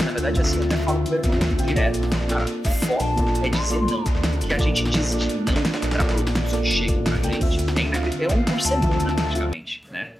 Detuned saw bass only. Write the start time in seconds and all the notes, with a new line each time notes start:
0.18 D2
0.35 D2
1.32 F2
1.41 D2
1.59 A1
1.68 C2
1.76 A#1
2.65 F1
3.00 A#1
3.18 A#1
4.15 D2
4.41 F1
4.59 A#1
5.47 F1
5.82 A#1
6.00 A#1
6.71 F1
6.97 A#1
7.23 D2
7.41 D2
8.29 A1
8.65 D2
8.82 D2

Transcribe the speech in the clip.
Na verdade, assim, até falo com meu irmão ali direto. Falo, cara, foco é dizer não. Porque o que a gente diz de não para produtos que chegam pra gente é inacreditável. É um por semana, praticamente, né?